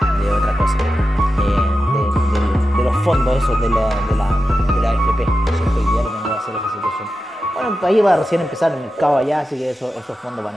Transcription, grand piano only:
0.01 E6
0.31 D#6
0.40 D#6
0.60 C6
1.19 C#6
1.38 D#6
1.57 D#6
1.87 C#6
1.96 C#6
2.16 C6
2.74 C#6
2.93 D#6
3.13 E6
3.42 D#6
3.52 D#6
3.72 C#6
4.30 D#6
4.49 E6
4.69 D#6
4.98 C#6
5.08 C#6
5.28 C6
5.86 C#6
6.05 D#6
6.25 E6
6.54 D#6
6.63 D#6
6.83 C6
7.42 C#6
7.61 D#6
7.81 D#5
8.10 C#5
8.19 C#5
8.39 C5
8.98 C#5
9.17 D#5

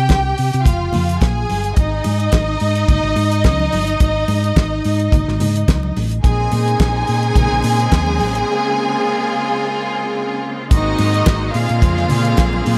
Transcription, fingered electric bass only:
0.10 C2
0.39 C3
0.54 C3
0.66 F1
0.95 F2
1.22 A#1
1.50 G1
1.77 G#1
2.06 G#2
2.33 G#1
2.61 G#2
2.89 G#1
3.03 G#1
3.16 G#2
3.45 C#2
3.72 G1
4.01 G#1
4.28 G#2
4.57 G#1
4.85 G#2
5.12 G#1
5.28 G#1
5.41 G#2
5.68 C#2
5.97 A1
6.25 A#1
6.52 A#2
6.80 A#1
7.09 A#2
7.36 A#1
7.51 A#1
7.64 A#2
7.92 D#2
8.21 A1
10.71 G#1
10.99 G#2
11.27 G#1
11.55 A#2
11.70 A#2
11.83 F2
12.11 A#2
12.38 A#1
12.67 A#2

